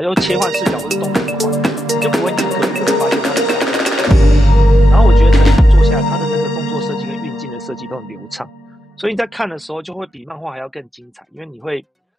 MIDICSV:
0, 0, Header, 1, 8, 480
1, 0, Start_track
1, 0, Key_signature, -2, "minor"
1, 0, Tempo, 491803
1, 168, Time_signature, 4, 2, 24, 8
1, 9876, End_track
2, 0, Start_track
2, 0, Title_t, "Analog polysynth"
2, 0, Program_c, 0, 90
2, 168, Note_on_c, 0, 82, 103
2, 794, Note_off_c, 0, 82, 0
2, 1847, Note_on_c, 0, 82, 108
2, 3914, Note_off_c, 0, 82, 0
2, 4008, Note_on_c, 0, 82, 103
2, 7829, Note_off_c, 0, 82, 0
2, 9876, End_track
3, 0, Start_track
3, 0, Title_t, "Analog polysynth"
3, 0, Program_c, 1, 90
3, 167, Note_on_c, 1, 70, 104
3, 794, Note_off_c, 1, 70, 0
3, 1847, Note_on_c, 1, 70, 104
3, 3914, Note_off_c, 1, 70, 0
3, 4008, Note_on_c, 1, 70, 104
3, 7829, Note_off_c, 1, 70, 0
3, 9876, End_track
4, 0, Start_track
4, 0, Title_t, "Synth arpeggio sound"
4, 0, Program_c, 2, 84
4, 168, Note_on_c, 2, 67, 81
4, 279, Note_off_c, 2, 67, 0
4, 290, Note_on_c, 2, 74, 77
4, 397, Note_off_c, 2, 74, 0
4, 407, Note_on_c, 2, 70, 78
4, 482, Note_off_c, 2, 70, 0
4, 530, Note_on_c, 2, 74, 75
4, 637, Note_off_c, 2, 74, 0
4, 647, Note_on_c, 2, 69, 103
4, 722, Note_off_c, 2, 69, 0
4, 770, Note_on_c, 2, 74, 74
4, 841, Note_off_c, 2, 74, 0
4, 887, Note_on_c, 2, 67, 78
4, 999, Note_off_c, 2, 67, 0
4, 1010, Note_on_c, 2, 74, 75
4, 1117, Note_off_c, 2, 74, 0
4, 1127, Note_on_c, 2, 70, 83
4, 1202, Note_off_c, 2, 70, 0
4, 1250, Note_on_c, 2, 74, 70
4, 1357, Note_off_c, 2, 74, 0
4, 1367, Note_on_c, 2, 69, 99
4, 1442, Note_off_c, 2, 69, 0
4, 1490, Note_on_c, 2, 74, 76
4, 1562, Note_off_c, 2, 74, 0
4, 1607, Note_on_c, 2, 67, 85
4, 1719, Note_off_c, 2, 67, 0
4, 1730, Note_on_c, 2, 74, 77
4, 1837, Note_off_c, 2, 74, 0
4, 1847, Note_on_c, 2, 70, 74
4, 1922, Note_off_c, 2, 70, 0
4, 1970, Note_on_c, 2, 74, 75
4, 2077, Note_off_c, 2, 74, 0
4, 2087, Note_on_c, 2, 68, 102
4, 2162, Note_off_c, 2, 68, 0
4, 2210, Note_on_c, 2, 75, 76
4, 2281, Note_off_c, 2, 75, 0
4, 2327, Note_on_c, 2, 67, 76
4, 2439, Note_off_c, 2, 67, 0
4, 2449, Note_on_c, 2, 73, 73
4, 2557, Note_off_c, 2, 73, 0
4, 2567, Note_on_c, 2, 70, 80
4, 2642, Note_off_c, 2, 70, 0
4, 2690, Note_on_c, 2, 73, 75
4, 2797, Note_off_c, 2, 73, 0
4, 2807, Note_on_c, 2, 68, 104
4, 2882, Note_off_c, 2, 68, 0
4, 2930, Note_on_c, 2, 75, 78
4, 3001, Note_off_c, 2, 75, 0
4, 3047, Note_on_c, 2, 67, 84
4, 3159, Note_off_c, 2, 67, 0
4, 3170, Note_on_c, 2, 73, 76
4, 3277, Note_off_c, 2, 73, 0
4, 3287, Note_on_c, 2, 70, 82
4, 3362, Note_off_c, 2, 70, 0
4, 3410, Note_on_c, 2, 73, 75
4, 3517, Note_off_c, 2, 73, 0
4, 3528, Note_on_c, 2, 68, 102
4, 3602, Note_off_c, 2, 68, 0
4, 3651, Note_on_c, 2, 75, 78
4, 3722, Note_off_c, 2, 75, 0
4, 3768, Note_on_c, 2, 67, 78
4, 3879, Note_off_c, 2, 67, 0
4, 3891, Note_on_c, 2, 73, 74
4, 3997, Note_off_c, 2, 73, 0
4, 4008, Note_on_c, 2, 67, 99
4, 4232, Note_off_c, 2, 67, 0
4, 9876, End_track
5, 0, Start_track
5, 0, Title_t, "Ambient pad"
5, 0, Program_c, 3, 92
5, 168, Note_on_c, 3, 50, 85
5, 168, Note_on_c, 3, 55, 76
5, 168, Note_on_c, 3, 58, 95
5, 2069, Note_off_c, 3, 50, 0
5, 2069, Note_off_c, 3, 55, 0
5, 2087, Note_on_c, 3, 49, 90
5, 2087, Note_on_c, 3, 53, 78
5, 3970, Note_off_c, 3, 58, 0
5, 3989, Note_off_c, 3, 49, 0
5, 3989, Note_off_c, 3, 53, 0
5, 4007, Note_on_c, 3, 55, 79
5, 4008, Note_on_c, 3, 50, 92
5, 4008, Note_on_c, 3, 58, 96
5, 7828, Note_off_c, 3, 55, 0
5, 7829, Note_off_c, 3, 50, 0
5, 7829, Note_off_c, 3, 58, 0
5, 9876, End_track
6, 0, Start_track
6, 0, Title_t, "Analog synth bass"
6, 0, Program_c, 4, 38
6, 407, Note_on_c, 4, 31, 100
6, 591, Note_off_c, 4, 31, 0
6, 887, Note_on_c, 4, 26, 82
6, 1071, Note_off_c, 4, 26, 0
6, 1367, Note_on_c, 4, 31, 92
6, 1460, Note_off_c, 4, 31, 0
6, 1489, Note_on_c, 4, 31, 93
6, 1670, Note_off_c, 4, 31, 0
6, 1846, Note_on_c, 4, 33, 106
6, 2030, Note_off_c, 4, 33, 0
6, 2327, Note_on_c, 4, 34, 102
6, 2510, Note_off_c, 4, 34, 0
6, 2807, Note_on_c, 4, 37, 85
6, 2990, Note_off_c, 4, 37, 0
6, 3288, Note_on_c, 4, 34, 100
6, 3381, Note_off_c, 4, 34, 0
6, 3410, Note_on_c, 4, 34, 89
6, 3591, Note_off_c, 4, 34, 0
6, 3768, Note_on_c, 4, 34, 89
6, 3951, Note_off_c, 4, 34, 0
6, 4008, Note_on_c, 4, 31, 103
6, 5409, Note_off_c, 4, 31, 0
6, 9876, End_track
7, 0, Start_track
7, 0, Title_t, "Riser"
7, 0, Program_c, 5, 103
7, 168, Note_on_c, 5, 60, 75
7, 4008, Note_off_c, 5, 60, 0
7, 9876, End_track
8, 0, Start_track
8, 0, Title_t, "Drums"
8, 168, Note_on_c, 9, 36, 112
8, 168, Note_on_c, 9, 38, 45
8, 168, Note_on_c, 9, 75, 47
8, 168, Note_on_c, 9, 82, 65
8, 265, Note_off_c, 9, 36, 0
8, 266, Note_off_c, 9, 38, 0
8, 266, Note_off_c, 9, 75, 0
8, 266, Note_off_c, 9, 82, 0
8, 290, Note_on_c, 9, 82, 43
8, 388, Note_off_c, 9, 82, 0
8, 408, Note_on_c, 9, 42, 97
8, 408, Note_on_c, 9, 82, 66
8, 506, Note_off_c, 9, 42, 0
8, 506, Note_off_c, 9, 82, 0
8, 531, Note_on_c, 9, 75, 49
8, 531, Note_on_c, 9, 82, 43
8, 629, Note_off_c, 9, 75, 0
8, 629, Note_off_c, 9, 82, 0
8, 647, Note_on_c, 9, 36, 109
8, 648, Note_on_c, 9, 38, 51
8, 648, Note_on_c, 9, 82, 67
8, 745, Note_off_c, 9, 36, 0
8, 746, Note_off_c, 9, 38, 0
8, 746, Note_off_c, 9, 82, 0
8, 771, Note_on_c, 9, 82, 47
8, 869, Note_off_c, 9, 82, 0
8, 888, Note_on_c, 9, 42, 103
8, 888, Note_on_c, 9, 75, 52
8, 888, Note_on_c, 9, 82, 67
8, 985, Note_off_c, 9, 42, 0
8, 985, Note_off_c, 9, 75, 0
8, 985, Note_off_c, 9, 82, 0
8, 1011, Note_on_c, 9, 82, 47
8, 1108, Note_off_c, 9, 82, 0
8, 1127, Note_on_c, 9, 36, 110
8, 1128, Note_on_c, 9, 38, 57
8, 1128, Note_on_c, 9, 82, 68
8, 1225, Note_off_c, 9, 36, 0
8, 1226, Note_off_c, 9, 38, 0
8, 1226, Note_off_c, 9, 82, 0
8, 1251, Note_on_c, 9, 75, 47
8, 1251, Note_on_c, 9, 82, 47
8, 1348, Note_off_c, 9, 75, 0
8, 1348, Note_off_c, 9, 82, 0
8, 1368, Note_on_c, 9, 42, 105
8, 1368, Note_on_c, 9, 82, 73
8, 1466, Note_off_c, 9, 42, 0
8, 1466, Note_off_c, 9, 82, 0
8, 1491, Note_on_c, 9, 82, 42
8, 1588, Note_off_c, 9, 82, 0
8, 1607, Note_on_c, 9, 36, 119
8, 1608, Note_on_c, 9, 38, 66
8, 1608, Note_on_c, 9, 75, 49
8, 1608, Note_on_c, 9, 82, 66
8, 1705, Note_off_c, 9, 36, 0
8, 1705, Note_off_c, 9, 38, 0
8, 1705, Note_off_c, 9, 75, 0
8, 1705, Note_off_c, 9, 82, 0
8, 1730, Note_on_c, 9, 82, 45
8, 1828, Note_off_c, 9, 82, 0
8, 1848, Note_on_c, 9, 42, 100
8, 1848, Note_on_c, 9, 82, 67
8, 1945, Note_off_c, 9, 42, 0
8, 1945, Note_off_c, 9, 82, 0
8, 1970, Note_on_c, 9, 75, 50
8, 1970, Note_on_c, 9, 82, 46
8, 2068, Note_off_c, 9, 75, 0
8, 2068, Note_off_c, 9, 82, 0
8, 2087, Note_on_c, 9, 36, 120
8, 2088, Note_on_c, 9, 38, 71
8, 2088, Note_on_c, 9, 82, 62
8, 2185, Note_off_c, 9, 36, 0
8, 2185, Note_off_c, 9, 38, 0
8, 2185, Note_off_c, 9, 82, 0
8, 2210, Note_on_c, 9, 82, 45
8, 2308, Note_off_c, 9, 82, 0
8, 2328, Note_on_c, 9, 38, 76
8, 2328, Note_on_c, 9, 42, 106
8, 2328, Note_on_c, 9, 75, 48
8, 2328, Note_on_c, 9, 82, 69
8, 2425, Note_off_c, 9, 38, 0
8, 2425, Note_off_c, 9, 42, 0
8, 2425, Note_off_c, 9, 75, 0
8, 2425, Note_off_c, 9, 82, 0
8, 2451, Note_on_c, 9, 82, 46
8, 2548, Note_off_c, 9, 82, 0
8, 2567, Note_on_c, 9, 36, 117
8, 2568, Note_on_c, 9, 38, 82
8, 2568, Note_on_c, 9, 82, 66
8, 2665, Note_off_c, 9, 36, 0
8, 2665, Note_off_c, 9, 38, 0
8, 2665, Note_off_c, 9, 82, 0
8, 2690, Note_on_c, 9, 75, 50
8, 2690, Note_on_c, 9, 82, 46
8, 2788, Note_off_c, 9, 75, 0
8, 2788, Note_off_c, 9, 82, 0
8, 2807, Note_on_c, 9, 38, 87
8, 2807, Note_on_c, 9, 42, 115
8, 2807, Note_on_c, 9, 82, 68
8, 2905, Note_off_c, 9, 38, 0
8, 2905, Note_off_c, 9, 42, 0
8, 2905, Note_off_c, 9, 82, 0
8, 2930, Note_on_c, 9, 82, 47
8, 3028, Note_off_c, 9, 82, 0
8, 3047, Note_on_c, 9, 36, 114
8, 3048, Note_on_c, 9, 38, 93
8, 3048, Note_on_c, 9, 75, 53
8, 3048, Note_on_c, 9, 82, 67
8, 3145, Note_off_c, 9, 36, 0
8, 3145, Note_off_c, 9, 38, 0
8, 3145, Note_off_c, 9, 75, 0
8, 3145, Note_off_c, 9, 82, 0
8, 3171, Note_on_c, 9, 38, 86
8, 3171, Note_on_c, 9, 82, 47
8, 3268, Note_off_c, 9, 38, 0
8, 3268, Note_off_c, 9, 82, 0
8, 3288, Note_on_c, 9, 38, 95
8, 3288, Note_on_c, 9, 42, 112
8, 3288, Note_on_c, 9, 82, 69
8, 3385, Note_off_c, 9, 38, 0
8, 3385, Note_off_c, 9, 42, 0
8, 3385, Note_off_c, 9, 82, 0
8, 3411, Note_on_c, 9, 38, 83
8, 3411, Note_on_c, 9, 75, 48
8, 3411, Note_on_c, 9, 82, 43
8, 3508, Note_off_c, 9, 38, 0
8, 3508, Note_off_c, 9, 75, 0
8, 3508, Note_off_c, 9, 82, 0
8, 3528, Note_on_c, 9, 36, 117
8, 3528, Note_on_c, 9, 38, 101
8, 3528, Note_on_c, 9, 82, 70
8, 3589, Note_off_c, 9, 38, 0
8, 3589, Note_on_c, 9, 38, 90
8, 3625, Note_off_c, 9, 36, 0
8, 3626, Note_off_c, 9, 82, 0
8, 3651, Note_off_c, 9, 38, 0
8, 3651, Note_on_c, 9, 38, 89
8, 3651, Note_on_c, 9, 82, 44
8, 3709, Note_off_c, 9, 38, 0
8, 3709, Note_on_c, 9, 38, 90
8, 3749, Note_off_c, 9, 82, 0
8, 3769, Note_off_c, 9, 38, 0
8, 3769, Note_on_c, 9, 38, 112
8, 3769, Note_on_c, 9, 42, 108
8, 3769, Note_on_c, 9, 75, 53
8, 3769, Note_on_c, 9, 82, 72
8, 3830, Note_off_c, 9, 38, 0
8, 3830, Note_on_c, 9, 38, 96
8, 3866, Note_off_c, 9, 42, 0
8, 3866, Note_off_c, 9, 75, 0
8, 3866, Note_off_c, 9, 82, 0
8, 3891, Note_off_c, 9, 38, 0
8, 3891, Note_on_c, 9, 38, 98
8, 3891, Note_on_c, 9, 82, 46
8, 3950, Note_off_c, 9, 38, 0
8, 3950, Note_on_c, 9, 38, 97
8, 3989, Note_off_c, 9, 82, 0
8, 4008, Note_on_c, 9, 36, 112
8, 4008, Note_on_c, 9, 49, 89
8, 4047, Note_off_c, 9, 38, 0
8, 4106, Note_off_c, 9, 36, 0
8, 4106, Note_off_c, 9, 49, 0
8, 5209, Note_on_c, 9, 38, 64
8, 5306, Note_off_c, 9, 38, 0
8, 5332, Note_on_c, 9, 38, 77
8, 5429, Note_off_c, 9, 38, 0
8, 5449, Note_on_c, 9, 36, 86
8, 5546, Note_off_c, 9, 36, 0
8, 9876, End_track
0, 0, End_of_file